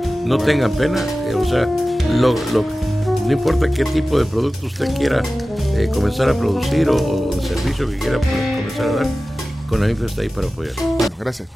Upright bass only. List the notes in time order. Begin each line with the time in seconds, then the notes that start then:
0.05 F2
0.62 muted upright bass stroke
0.73 A#1
1.29 muted upright bass stroke
1.43 D#2
2.12 A#1
2.69 muted upright bass stroke
2.82 G#1
3.51 C#2
4.19 F#2
4.89 C#2
5.46 muted upright bass stroke
5.58 C#2
6.15 muted upright bass stroke
6.28 F#2
6.62 C#2
6.97 B1
7.32 A#1
7.66 F#1
8.22 muted upright bass stroke
8.34 A1
8.91 muted upright bass stroke
9.04 D2
9.73 G1
10.42 B1